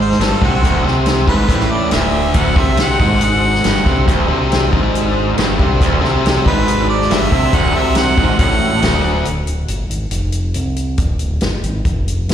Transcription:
Already playing: fingered electric bass G#1, distorted electric guitar G#2
0.01 harmonica C5
0.12 snare
0.19 fingered electric bass G1, distorted electric guitar G2, harmonica A4, snare, closed hi-hat
0.42 fingered electric bass C2, distorted electric guitar C3, harmonica F#4, kick
0.63 fingered electric bass D1, distorted electric guitar D2, kick, closed hi-hat
0.85 fingered electric bass C2, distorted electric guitar C3, snare
1.06 snare, closed hi-hat
1.27 fingered electric bass G#1, distorted electric guitar G#2, harmonica B4, kick
1.48 fingered electric bass A1, distorted electric guitar A2, kick, closed hi-hat
1.60 snare
1.72 harmonica D5
1.91 fingered electric bass D1, distorted electric guitar D2, harmonica E5, snare, closed hi-hat
2.34 fingered electric bass D1, distorted electric guitar D2, string machine A4, harmonica F#5, kick, closed hi-hat
2.38 string machine D4 F#4
2.56 fingered electric bass C2, distorted electric guitar C3, harmonica E5, kick, snare
2.77 harmonica F#5, snare, closed hi-hat
2.99 fingered electric bass G#1, distorted electric guitar G#2, kick
3.21 harmonica F#5, closed hi-hat
3.55 snare
3.64 fingered electric bass G1, distorted electric guitar G2, snare, closed hi-hat
3.86 fingered electric bass C2, distorted electric guitar C3, kick
4.07 fingered electric bass D1, distorted electric guitar D2, kick, closed hi-hat
4.29 fingered electric bass C2, distorted electric guitar C3
4.52 snare, closed hi-hat
4.73 fingered electric bass G#1, distorted electric guitar G#2, kick
4.95 closed hi-hat
5.38 fingered electric bass G1, distorted electric guitar G2, snare, closed hi-hat
5.59 fingered electric bass C2, distorted electric guitar C3, kick
5.78 fingered electric bass D1, distorted electric guitar D2, string machine D4 F#4 A4, kick, closed hi-hat
6.01 fingered electric bass C2, distorted electric guitar C3, snare
6.26 snare, closed hi-hat
6.45 fingered electric bass G#1, distorted electric guitar G#2, harmonica B4, kick
6.68 closed hi-hat
6.89 harmonica D5
7.02 snare
7.11 fingered electric bass G1, distorted electric guitar G2, harmonica E5, snare, closed hi-hat
7.32 fingered electric bass C2, distorted electric guitar C3, kick
7.53 fingered electric bass D1, distorted electric guitar D2, harmonica F#5, kick, closed hi-hat
7.76 fingered electric bass C2, distorted electric guitar C3, harmonica E5
7.95 harmonica F#5, snare, closed hi-hat
8.17 fingered electric bass G#1, distorted electric guitar G#2, kick
8.39 fingered electric bass A1, distorted electric guitar A2, harmonica F#5, kick, closed hi-hat
8.81 fingered electric bass D1, distorted electric guitar D2, snare, closed hi-hat
9.25 fingered electric bass D1, closed hi-hat
9.47 fingered electric bass D1, closed hi-hat
9.68 fingered electric bass G1, closed hi-hat
9.89 fingered electric bass G#1, closed hi-hat
10.11 fingered electric bass F1, closed hi-hat
10.32 closed hi-hat
10.54 fingered electric bass C2, closed hi-hat
10.76 closed hi-hat
10.98 fingered electric bass D1, kick, closed hi-hat
11.19 fingered electric bass D1, closed hi-hat
11.41 fingered electric bass G1, snare, closed hi-hat
11.63 fingered electric bass G#1, closed hi-hat
11.85 fingered electric bass F1, kick, closed hi-hat
12.08 closed hi-hat
12.28 fingered electric bass C2, snare, closed hi-hat

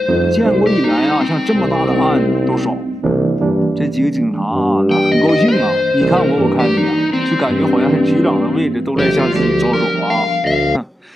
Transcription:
Already playing: electric slide guitar C5
0.08 tuba F2, reed electric piano G3 A3 C4 D#4
0.45 tuba C2, reed electric piano G3 A3 C4 D#4
0.67 electric slide guitar G4
0.84 electric slide guitar D#4
1.21 electric slide guitar C4
1.56 tuba C2
1.92 reed electric piano G3 A3 C4 D#4
3.03 tuba C2, reed electric piano E3 G3 A#3 D4
3.40 tuba G2, reed electric piano E3 G3 A#3 D4
4.52 tuba G2
4.89 reed electric piano E3 G3 A#3 D4, electric slide guitar G5
5.12 electric slide guitar D#5
5.29 electric slide guitar D#5
5.48 electric slide guitar C5
6.00 tuba C2, reed electric piano E3 G3 A#3 C4
6.20 electric slide guitar A#4
6.37 tuba G2, reed electric piano E3 G3 A#3 D5
6.60 electric slide guitar G4
6.77 electric slide guitar D#4
7.13 electric slide guitar C4
7.49 tuba G2
7.85 reed electric piano E3 G3 A#3 E4
8.96 tuba G1, reed electric piano F3 A3 B3 D4, electric slide guitar G4
9.19 electric slide guitar F4
9.33 tuba D2, reed electric piano F3 G3 B3 D4, electric slide guitar G4
9.73 electric slide guitar A#4
10.10 electric slide guitar F5
10.45 tuba D2, electric slide guitar F5

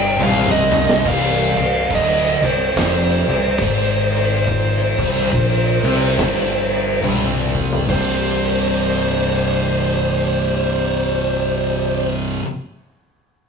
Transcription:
Already playing: fingered electric bass G1, distorted electric guitar G2, tonewheel organ C3 G3 D#4, lead electric guitar G5
0.19 fingered electric bass C1, distorted electric guitar C2, lead electric guitar F5, high tom
0.46 mid tom
0.51 lead electric guitar D#5
0.72 mid tom
0.89 snare
1.05 fingered electric bass C1, distorted electric guitar C2, tonewheel organ C3 D3 G3, lead electric guitar F5, kick, crash
1.56 fingered electric bass C1, distorted electric guitar C2, crash
1.90 fingered electric bass D1, distorted electric guitar D2, kick, crash
1.95 lead electric guitar D#5
2.41 fingered electric bass C1, distorted electric guitar C2, crash
2.45 lead electric guitar C5
2.76 fingered electric bass F1, distorted electric guitar F2, kick, snare, crash
3.27 fingered electric bass C1, distorted electric guitar C2, crash
3.61 fingered electric bass G#1, distorted electric guitar G#2, kick, crash
4.13 crash
4.47 tonewheel organ F3, kick, crash
4.98 fingered electric bass C1, distorted electric guitar C2, kick, crash
5.17 snare
5.33 fingered electric bass A#1, distorted electric guitar A#2, kick, crash
5.83 fingered electric bass C2, distorted electric guitar C3, crash
6.18 fingered electric bass G1, distorted electric guitar G2, kick, snare, crash
6.70 crash
7.02 fingered electric bass C1, distorted electric guitar C2, high tom
7.55 kick
7.73 floor tom
7.88 fingered electric bass C1, distorted electric guitar C2 G2, tonewheel organ C3 G3 D4, lead electric guitar C5, kick, crash
7.92 distorted electric guitar C3

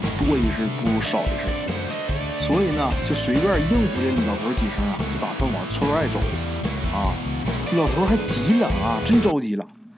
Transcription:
0.02 fingered electric bass G1, distorted electric guitar A2 F#3, snare, open hi-hat
0.13 fingered electric bass G1
0.22 fingered electric bass E2, distorted electric guitar A2 E3, kick, open hi-hat
0.33 fingered electric bass C#2
0.43 fingered electric bass D2, distorted electric guitar D3 A3, kick, open hi-hat
0.64 fingered electric bass C3, open hi-hat
0.85 fingered electric bass A1, distorted electric guitar D3 B3, snare, open hi-hat
1.04 distorted electric guitar D3 A3, lead electric guitar D5, electric slide guitar E5, open hi-hat
1.26 distorted electric guitar D3 C4, kick, open hi-hat
1.46 lead electric guitar A4, electric slide guitar D5, kick, open hi-hat
1.67 fingered electric bass F#2, distorted electric guitar D3 B3, lead electric guitar F#4, electric slide guitar C5, snare, open hi-hat
1.87 distorted electric guitar D3 A3, lead electric guitar C5, electric slide guitar D#5, open hi-hat
2.08 fingered electric bass D3, distorted electric guitar D3 A3, lead electric guitar A4, electric slide guitar D5, kick, open hi-hat
2.20 fingered electric bass D2
2.30 open hi-hat
2.40 fingered electric bass D2
2.51 distorted electric guitar D3 B3, snare, open hi-hat
2.70 fingered electric bass D2, distorted electric guitar D3 A3, lead electric guitar A4, electric slide guitar D5, open hi-hat
2.92 distorted electric guitar D3 C4, lead electric guitar F#4, electric slide guitar C5, kick, open hi-hat
3.02 fingered electric bass A1
3.12 lead electric guitar A4, electric slide guitar D5, open hi-hat
3.33 fingered electric bass C2, distorted electric guitar D3 B3, snare, open hi-hat
3.43 fingered electric bass C2
3.54 fingered electric bass A1, distorted electric guitar D3 A3, lead electric guitar A4, electric slide guitar D5, kick, open hi-hat
3.64 fingered electric bass C2
3.73 fingered electric bass A1, distorted electric guitar A2 E3, lead electric guitar A4, electric slide guitar C#5, kick, open hi-hat
3.95 fingered electric bass F#2, lead electric guitar G4, electric slide guitar C5, open hi-hat
4.16 fingered electric bass E2, distorted electric guitar A2 F#3, snare, open hi-hat
4.37 distorted electric guitar A2 E3, open hi-hat
4.57 distorted electric guitar A2 G3, kick, open hi-hat
4.78 kick, open hi-hat
4.98 fingered electric bass C#2, distorted electric guitar A2 F#3, snare, open hi-hat
5.19 distorted electric guitar A2 E3, open hi-hat
5.40 fingered electric bass A2, distorted electric guitar A2 E3, kick, open hi-hat
5.49 fingered electric bass A1
5.61 open hi-hat
5.70 fingered electric bass A1
5.81 distorted electric guitar A2 F#3, snare, open hi-hat
6.01 fingered electric bass A1, distorted electric guitar A2 E3, open hi-hat
6.22 distorted electric guitar A2 G3, kick, open hi-hat
6.32 fingered electric bass E2
6.42 open hi-hat
6.63 fingered electric bass C#2, distorted electric guitar A2 F#3, snare, open hi-hat
6.84 fingered electric bass E2, distorted electric guitar A2 E3, kick, open hi-hat
7.04 fingered electric bass E1, distorted electric guitar E2 B2, kick, open hi-hat
7.25 fingered electric bass C#2, open hi-hat
7.45 fingered electric bass B1, distorted electric guitar E2 C#3, snare, open hi-hat
7.66 distorted electric guitar E2 B2, lead electric guitar B4, electric slide guitar D5, open hi-hat
7.86 distorted electric guitar E2 D3, lead electric guitar G#4, electric slide guitar C5, kick, open hi-hat
8.08 lead electric guitar G#4, electric slide guitar B4, kick, open hi-hat
8.28 fingered electric bass G#1, distorted electric guitar E2 C#3, snare, open hi-hat
8.49 distorted electric guitar E2 B2, lead electric guitar A4, electric slide guitar C5, open hi-hat
8.70 distorted electric guitar E2 B2, fingered electric bass E2, lead electric guitar G#4, electric slide guitar B4, kick, open hi-hat
8.80 fingered electric bass E1
8.91 open hi-hat
9.02 fingered electric bass E1
9.11 distorted electric guitar E2 C#3, lead electric guitar G4, electric slide guitar A4, snare, open hi-hat

